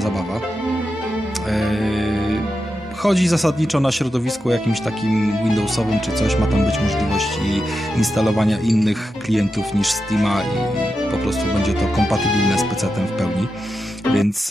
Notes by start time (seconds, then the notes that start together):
0.01 F2 C4 A4
0.41 A3 A4 C5 F5
0.61 E2 C4
0.81 B3
1.00 A3 G4 C5 G5
1.20 D2 G3
1.41 F3
1.61 A3 A4 D5 F5
1.80 D2 B3 G4 B4 D5 F5
2.12 G3
2.21 A3
2.42 G3 F4
2.62 C5
2.73 F3
2.83 G3
3.03 E2 G#3 E4 B4 E5
4.27 A1 A2 C4 C5
4.47 E4 E5
4.68 G4 G5
4.88 E4 A4 A5
5.29 E4 E5
5.49 B1 B2 G#4 G#5
5.69 F#4 F#5
5.89 E4 E5
6.09 C2 C3 D4 A4 D5
6.29 C4 C5
6.49 E4 E5
6.68 D2 D3 D4 G4 D5
6.89 F4 F5
7.08 A4 A5
7.28 D#2 D#3 F#4 B4 B5
7.69 A4 A5
7.90 E1 E2 G#4 G#5
8.53 E2
8.73 G#2
8.94 B2
9.14 A1 A2 C4 C5
9.35 E4 E5
9.55 G4 G5
9.75 A4 C5 A5
10.15 E4 E5
10.35 B1 B2 G#4 B4 G#5
10.55 F#4 F#5
10.75 E4 E5
10.95 C2 C3 D4 A4 D5
11.15 C4 C5
11.35 E4 E5
11.55 D2 D3 D4 F4 D5
11.76 F4 F5
11.96 G4 G5
12.16 E1 E2 G#4 G#5
12.58 B3 B4
12.78 A1 A2 C4 E4 C5
14.04 A1 C3 C4 C5 E5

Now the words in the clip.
zabawa. Yy, chodzi zasadniczo na środowisku jakimś takim Windowsowym czy coś, ma tam być możliwość instalowania innych klientów niż Steama i po prostu będzie to kompatybilne z PC-tem w pełni. Więc